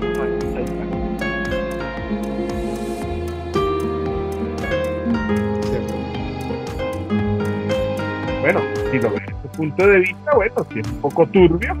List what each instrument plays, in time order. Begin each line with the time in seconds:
Already playing: string section D#3, harp C5
0.01 nylon-string guitar F3, string section G#3 F4, harp G#4
0.31 nylon-string guitar C4
0.61 nylon-string guitar F3
0.91 nylon-string guitar C4
1.21 nylon-string guitar F3, harp C#5
1.51 harp C5
1.78 string section C#3 A#3, nylon-string guitar C#3, harp A#4
2.08 nylon-string guitar G#3
2.38 nylon-string guitar F4
2.67 nylon-string guitar G#4
2.96 nylon-string guitar F4
3.54 string section D#3 G3, nylon-string guitar D#3, harp G4
3.83 nylon-string guitar A#3
4.13 nylon-string guitar D#3
4.41 nylon-string guitar A#3
4.63 harp C#5
4.70 nylon-string guitar D#3, harp C5
5.14 harp A#4
5.29 nylon-string guitar G#2, string section C3 A#3 G#4, harp G#4
5.59 nylon-string guitar D#3
5.89 nylon-string guitar C4
6.19 nylon-string guitar D#4
6.49 nylon-string guitar C4 A#4
6.79 harp C5
7.10 nylon-string guitar G#2, string section D#3 C4 G#4, harp G#4
7.40 nylon-string guitar D#3, harp A#4
7.68 nylon-string guitar C4, harp C5
7.98 nylon-string guitar D#4, harp A#4
8.27 nylon-string guitar C4, harp C5
8.57 nylon-string guitar D#4, harp G#4
8.85 nylon-string guitar D#3, string section G4, harp A#4
9.15 nylon-string guitar A#3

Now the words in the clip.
no hay mucha distancia. ¿cierto? Bueno, si lo ves desde ese punto de vista, bueno, si es un poco turbio